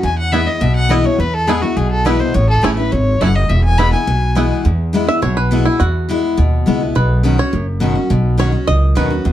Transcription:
0.03 E2 G#5
0.18 F#5
0.32 E3 G#3 B3 E4 E5
0.46 B3 E4 D#5
0.61 B1 B2 E5
0.75 F#5
0.89 E3 G#3 B3 E4 D#5
1.04 B3 E4 C#5
1.18 E2 B4
1.34 A4
1.47 E3 G#3 B3 E4 G#4
1.62 B3 E4 F#4
1.77 B1 B2 G#4
1.91 A4
2.05 E3 G#3 B3 E4 B4
2.19 B3 E4 C5
2.34 A1 A2 C#5
2.49 A4
2.62 A1 E3 A3 C#4 E4 G#4
2.77 C#4 E4 B4
2.92 G#1 G#2 C#5
3.21 F#1 F#2 A3 C#4 E4 F#5
3.36 D#5
3.49 E1 E2 E5
3.64 G#5
3.78 E3 G#3 B3 E4 B5
3.92 B3 E4 G#5
4.07 B1 B2
4.35 E3 G#3 B3 E4
4.65 E2
4.93 E3 G#3 B3 E4
5.07 B3 E4 E5
5.22 B1 B2 C#5
5.37 B4
5.51 E3 G#3 B3 E4
5.65 B3 E4
5.80 E2 F#4
6.09 E3 G#3 B3 E4
6.37 D#2 B2
6.66 C#2 E3 G#3 B3 E4
6.80 B3 E4
6.95 B1 B2 B4
7.23 B2 D#3 C#4 F#4
7.38 C#4 F#4 C#5
7.53 F#1 F#2
7.80 B2 D#3 C#4 F#4
7.95 C#4 F#4
8.10 B1 B2
8.38 B2 D#3 C#4 F#4 C#5
8.52 C#4 F#4
8.67 C#2 F#2 D#5
8.95 D#2 B2 D#3 C#4 F#4 B4
9.10 C#4 F#4
9.25 E2

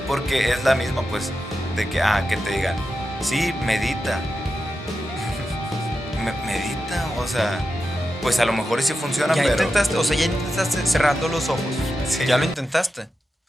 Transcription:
Already playing: G3 E4 C5
0.04 C2 C3 E3 G3 C4 E4
0.09 A4
0.24 C2 C3 E3 G3 C4 E4 C5, kick, open hi-hat
0.47 C2 C3 E3 G3 C4 E4 C5, kick
0.67 E2 C3 E3 G3 C4 E4, snare, open hi-hat
0.88 F1 F2 C3 F3 A3 C4 F4 C5, kick
1.09 F1 F2 C3 F3 A3 C4 F4, open hi-hat
1.30 F2 C3 F3 A3 C4 F4
1.51 F1 F2 C3 F3 A3 C4 F4, snare, open hi-hat
1.73 F2 C3 F3 A3 C4 F4
1.93 F1 F2 C3 F3 A3 C4 F4, kick, open hi-hat
2.14 F2 C3 F3 A3 C4 F4, kick
2.22 G5
2.35 C2 F2 C3 F3 A3 C4 F4 C6, snare, open hi-hat
2.51 G5
2.57 F1 F2 C3 F3 A3 C4 F4, kick
2.64 G5
2.75 C2 C3 E3 G3 C4 E4 C5 C6, kick, open hi-hat
2.90 G5
2.98 C2 C3 E3 G3 C4 E4
3.06 G5
3.18 C2 C3 E3 G3 C4 E4 C6, snare, open hi-hat
3.35 G5
3.40 C2 C3 E3 G3 C4 E4
3.48 G5
3.61 C2 C3 E3 G3 C4 E4, kick, open hi-hat
3.82 C2 C3 E3 G3 C4 E4, kick
4.04 E2 C3 E3 G3 C4 E4, snare, open hi-hat
4.25 D2 C3 E3 G3 C4 E4, kick
4.45 D#2 D#3 G3 A#3 D#4 F4 G4 D#5, kick, open hi-hat
4.66 D#3 A#3 D#4 G4
4.86 D#2 D#3 A#3 D#4 G4, snare, open hi-hat
5.09 D#3 A#3 D#4 G4 G5
5.29 D#2 D#3 A#3 D#4 G4 D5, kick, open hi-hat
5.50 D#3 A#3 D#4 G4 G5, kick
5.71 A#2 D#3 A#3 D#4 G4 G5, snare, open hi-hat
5.92 D2 D#3 A#3 D#4 G4 D5, kick
6.12 C2 C3 E3 G3 C4 E4 C5, kick, open hi-hat
6.17 G5
6.34 C2 C3 E3 G3 C4 E4 G5
6.54 C2 C3 E3 G3 C4 E4, snare, open hi-hat
6.75 C2 C3 E3 G3 C4 E4
6.97 C2 C3 E3 G3 C4 E4, kick, open hi-hat
7.17 C2 C3 E3 G3 C4 E4, kick
7.37 G2 C3 E3 G3 C4 E4, snare, open hi-hat
7.56 F1 F2 C3 F3 A3 C5 G5, kick
7.60 F3 A3 C4 F4
7.70 F5
7.79 F1 F2 C3 F3 A3 C4 F4 G5, open hi-hat
7.96 D#5
8.01 F2 C3 F3 A3 C4 F4
8.12 C5
8.22 C2 F2 C3 F3 A3 C4 F4, snare, open hi-hat
8.26 D#5
8.38 G4
8.44 F2 C3 F3 A3 C4 F4
8.52 F#4
8.64 F2 C3 F3 A3 C4 F4
8.80 G4
8.85 F2 C3 F3 A3 C4 F4
8.94 D#4
9.06 F2 C3 F3 A3 C4 E4 F4, snare
9.17 snare
9.27 F2 C3 F3 A3 C4 F4, snare
9.38 snare
9.47 A#1 A#2 D3 F3 A#3 D4 F4 A#4, kick, crash, cowbell
9.69 A#1 F3 A#3 D4 F4, crash
9.90 A#2 D3 F3 A#3 D4 F4, snare, cowbell, crash
10.11 G1 A#3 D4 F4 A#4, kick, crash
10.31 A#1 A#2 F3 A#3 D4 F4, kick, cowbell, crash
10.52 A#2 F3 A#3 D4 F4, cowbell, crash
10.73 A#1 D3 F3 A#3 D4 F4, snare, cowbell, crash
10.94 C2 C3 E3 G3 C4 E4 G4 C5, kick, crash
10.98 E4
11.15 C2 C3 E3 G3 C4 E4, cowbell, crash
11.36 C2 G3 C4 E4, crash
11.57 C3 E3 G3 C4 E4, snare, cowbell, crash
11.79 A#1 G3 C4 D4 E4 G4 C5, kick, crash
11.98 C2 C3 E3 G3 C4 E4, kick, cowbell, crash
12.20 C3 G3 C4 E4, cowbell, crash
12.32 snare
12.41 C2 C3 E3 G3 C4 E4, snare, cowbell, crash

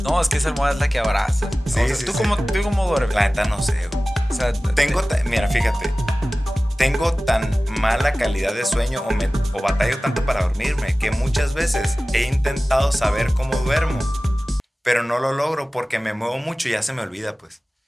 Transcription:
0.08 G1, closed hi-hat, high tom
0.22 shaker
0.32 G3, finger snap, kick, cross-stick, shaker
0.46 high tom, shaker
0.56 G1, closed hi-hat
0.70 G3, shaker
0.80 kick, cross-stick, shaker
0.94 shaker
1.04 G1 G3, closed hi-hat, high woodblock
1.18 shaker
1.28 kick, shaker
1.42 G1 G3, cross-stick, shaker
1.52 G1, kick, closed hi-hat, high tom
1.66 G1, mid tom, shaker
1.76 G3, kick, shaker
1.90 cross-stick, shaker
2.00 F1, closed hi-hat
2.14 D4, mid tom, shaker
2.24 finger snap, kick, shaker
2.38 A#3, mid tom, high tom, high woodblock, shaker
2.48 G1 G3, cross-stick, closed hi-hat
2.62 shaker
2.72 kick, shaker
2.86 G3, shaker
2.96 G1, closed hi-hat
3.10 cross-stick, shaker
3.20 G3, kick, shaker
3.34 G1, shaker
3.44 G1, kick, closed hi-hat, high woodblock
3.58 G1 G3, mid tom, shaker
3.68 kick, cross-stick, shaker
3.82 shaker
3.92 G1 G3, closed hi-hat, high tom
4.06 G5, shaker
4.16 finger snap, kick, cross-stick, shaker
4.30 G3, high tom, shaker
4.40 G1, closed hi-hat
4.54 shaker
4.64 G3, kick, shaker
4.78 cross-stick, high woodblock, shaker
4.88 G1, closed hi-hat
5.02 G3, shaker
5.12 kick, shaker
5.26 G1, cross-stick, shaker
5.36 G1 G3 F5, kick, closed hi-hat, high tom
5.50 G1 F5, mid tom, shaker
5.60 A#5, kick, shaker
5.74 G3, shaker
5.84 G1, cross-stick, closed hi-hat
5.98 mid tom, shaker
6.08 G3, finger snap, kick, high woodblock, shaker
6.22 mid tom, high tom, shaker
6.32 G1, cross-stick, closed hi-hat
6.46 G3, shaker
6.56 kick, shaker
6.70 shaker
6.80 G1 G3, closed hi-hat
6.94 cross-stick, shaker
7.04 kick, shaker
7.18 G1 G3, shaker
7.28 G1, kick, closed hi-hat
7.42 G1, cross-stick, mid tom, high woodblock, shaker
7.52 G3, kick, shaker
7.66 shaker
7.76 G1, closed hi-hat, high tom
7.90 G3, shaker
8.00 finger snap, kick, cross-stick, shaker
8.14 high tom, shaker
8.24 G1 G3, closed hi-hat
8.38 shaker
8.48 cross-stick, shaker
8.62 G3, shaker
8.72 G1, closed hi-hat, high woodblock
8.86 shaker
8.96 G3, shaker
9.10 G1, cross-stick, shaker
9.20 G1, closed hi-hat, high tom
9.34 G1 G3, mid tom, shaker
9.44 shaker
9.58 cross-stick, shaker
9.68 G1 G3, closed hi-hat
9.82 D4, mid tom, shaker
9.92 finger snap, shaker
10.06 A#3, mid tom, high tom, high woodblock, shaker
10.16 F1, cross-stick, closed hi-hat
10.30 shaker
10.40 kick, shaker
10.54 shaker
10.64 G1 G3, open hi-hat
10.78 cross-stick, shaker
10.88 kick, shaker
11.02 G1 G3, shaker
11.12 G1, kick, open hi-hat, high woodblock
11.26 G1, mid tom, shaker
11.36 G3, kick, cross-stick, shaker
11.50 shaker
11.60 G1, open hi-hat, high tom
11.74 G3 G5, shaker
11.84 finger snap, kick, cross-stick, shaker
11.98 high tom, shaker
12.08 G1 G3, open hi-hat
12.22 shaker
12.32 kick, shaker
12.46 G3, cross-stick, high woodblock, shaker
12.56 G1, open hi-hat
12.70 shaker
12.80 G3, kick, shaker
12.94 G1, cross-stick, shaker
13.04 G1 C6, kick, open hi-hat, high tom
13.18 G1 G3, mid tom, shaker
13.28 kick, shaker
13.42 shaker
13.52 G1 G3, cross-stick, open hi-hat
13.66 mid tom, shaker
13.76 D6, finger snap, kick, high woodblock, shaker
13.90 G3, mid tom, high tom, shaker
14.00 G1, cross-stick, open hi-hat
14.14 shaker
14.24 G3, kick, shaker
14.38 shaker
14.48 G1, open hi-hat

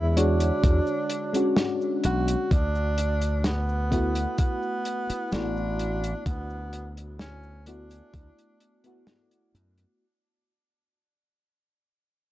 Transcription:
Already playing: E2 D3 G#3 E4 F#4 C#5
0.10 E4
0.16 G#3 D4 F#4 C#5, closed hi-hat
0.40 closed hi-hat, cabasa
0.63 E2, kick, closed hi-hat, cabasa
0.87 cabasa
1.10 closed hi-hat
1.33 G#3 C#4 D4 F#4, closed hi-hat, cabasa
1.57 snare, closed hi-hat, cabasa
1.81 cabasa
2.04 B1 F#4, closed hi-hat
2.28 closed hi-hat, cabasa
2.51 D2 D4, kick, closed hi-hat, cabasa
2.75 cabasa
2.98 closed hi-hat
3.21 closed hi-hat, cabasa
3.44 B3, snare, closed hi-hat, cabasa
3.69 cabasa
3.91 A3 B3 E4 F#4, kick, closed hi-hat
4.15 closed hi-hat, cabasa
4.38 B3, kick, closed hi-hat, cabasa
4.62 cabasa
4.85 closed hi-hat
5.10 muted slap bass stroke, closed hi-hat, cabasa
5.31 A1 A3 B3 D4 E4 F#4, snare, closed hi-hat, cabasa
5.57 cabasa
5.79 closed hi-hat
6.04 closed hi-hat, cabasa
6.26 D2 B3, kick, closed hi-hat, cabasa
6.50 cabasa
6.73 closed hi-hat
6.97 closed hi-hat, cabasa
7.19 C#4, snare, closed hi-hat, cabasa
7.43 cabasa
7.66 A3 B3 D4 E4 F#4, closed hi-hat
7.90 closed hi-hat, cabasa
8.14 D2, kick, closed hi-hat, cabasa
8.38 closed hi-hat, cabasa
8.60 closed hi-hat
8.84 A3 B3 E4 F#4, closed hi-hat, cabasa
9.07 snare, closed hi-hat, cabasa
9.31 closed hi-hat, cabasa
9.54 F#2, closed hi-hat
9.78 closed hi-hat, cabasa

